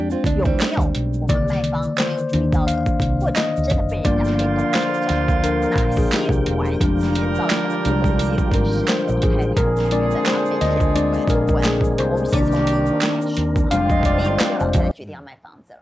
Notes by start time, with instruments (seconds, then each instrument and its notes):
Already playing: fretless electric bass F2, tine electric piano G#3 C4 D4, nylon-string guitar D4
0.10 nylon-string guitar C4 F4, shaker
0.24 fretless electric bass D2, nylon-string guitar G#3 D4, kick, closed hi-hat, shaker
0.45 nylon-string guitar G3 C4, kick, shaker
0.59 finger snap, snare, clap, closed hi-hat, shaker
0.77 fretless electric bass D#2, kick, shaker
0.95 fretless electric bass B1, closed hi-hat
1.13 shaker
1.28 fretless electric bass C2, tine electric piano D3 D#3 A#3 D5, kick, closed hi-hat, shaker
1.48 snare, shaker
1.64 closed hi-hat
1.83 shaker
1.97 tine electric piano C5, finger snap, snare, clap, closed hi-hat, shaker
2.18 shaker
2.32 fretless electric bass D#2, tine electric piano D#3 A#3 D4, closed hi-hat
2.52 kick, shaker
2.67 tine electric piano F5, closed hi-hat, shaker
2.86 kick, shaker
3.00 fretless electric bass C2, kick, closed hi-hat, shaker
3.21 shaker
3.35 tine electric piano D#5, finger snap, snare, clap, closed hi-hat, shaker
3.56 fretless electric bass D2, shaker
3.70 fretless electric bass F#1, kick, closed hi-hat
3.89 shaker
4.04 fretless electric bass G1, tonewheel organ D3 A#3 F4 G5, horn section D3 A#3 F4, tine electric piano F3 A#3 D4 D5, kick, closed hi-hat, shaker
4.24 snare, shaker
4.39 closed hi-hat
4.58 shaker
4.73 tine electric piano C5, finger snap, snare, clap, closed hi-hat, shaker
4.94 shaker
5.09 fretless electric bass D2, snare, closed hi-hat
5.28 kick, shaker
5.43 tine electric piano F3 A#3 D4 A#4, closed hi-hat, shaker
5.62 tine electric piano A#4, shaker
5.76 fretless electric bass A#1, kick, closed hi-hat, shaker
5.96 tine electric piano G#4, kick, shaker
6.11 tine electric piano G4, finger snap, snare, clap, closed hi-hat, shaker
6.29 fretless electric bass C2, kick, shaker
6.46 fretless electric bass E1, closed hi-hat
6.65 shaker
6.80 fretless electric bass F1, tonewheel organ F3, tine electric piano F3 G#3 D4, horn section G3 D4 A#4, kick, closed hi-hat, shaker
7.01 snare, shaker
7.15 closed hi-hat
7.35 shaker
7.49 finger snap, snare, clap, closed hi-hat, shaker
7.70 shaker
7.85 fretless electric bass C2, tine electric piano G3 G#3 D4, closed hi-hat
8.04 kick, shaker
8.19 closed hi-hat, shaker
8.38 kick, shaker
8.52 fretless electric bass G#1, tine electric piano A#4, kick, closed hi-hat, shaker
8.72 shaker
8.87 tine electric piano C5, finger snap, snare, clap, closed hi-hat, shaker
9.08 fretless electric bass A#1, shaker
9.22 fretless electric bass A1, tine electric piano G#4, kick, closed hi-hat
9.41 shaker
9.56 fretless electric bass A#1, tonewheel organ D3 A#3 C4 G#4, horn section F3 D4 G#4, tine electric piano A#4, kick, closed hi-hat, shaker
9.76 snare, shaker
9.91 tine electric piano G#3 C4 D4 D5, closed hi-hat
10.11 shaker
10.25 tine electric piano C5, finger snap, snare, clap, closed hi-hat, shaker
10.46 shaker
10.61 fretless electric bass D2, tine electric piano D#5, snare, closed hi-hat
10.80 kick, shaker
10.95 tine electric piano G#3 C4 D4 D5, closed hi-hat, shaker
11.14 shaker
11.28 fretless electric bass A#1, tine electric piano A#4, kick, closed hi-hat, shaker
11.48 kick, shaker
11.62 tine electric piano G#4, finger snap, snare, clap, closed hi-hat, shaker
11.81 kick, shaker
11.98 fretless electric bass C2, tine electric piano C5, closed hi-hat
12.17 shaker
12.32 fretless electric bass C2, tonewheel organ D#3 C4 D4 A#4, horn section D#3 D4 G4, tine electric piano D#3 A#3 D4 D5, kick, closed hi-hat, shaker
12.52 snare, shaker
12.67 closed hi-hat, shaker
12.86 shaker
13.00 finger snap, snare, clap, closed hi-hat, shaker
13.21 shaker
13.35 fretless electric bass D#2, closed hi-hat, shaker
13.56 kick, shaker
13.70 fretless electric bass F1, horn section D3 C4 F4, tonewheel organ F3 C4 G4, tine electric piano G3 G#3 D4 F5, closed hi-hat, shaker
13.90 fretless electric bass F2, tine electric piano D#5, kick, shaker
14.03 fretless electric bass F1, tine electric piano D5, kick, closed hi-hat, shaker
14.24 fretless electric bass G1, shaker
14.38 finger snap, snare, clap, closed hi-hat, shaker
14.60 fretless electric bass F1, tine electric piano C5, shaker
14.73 fretless electric bass F2, kick, closed hi-hat, shaker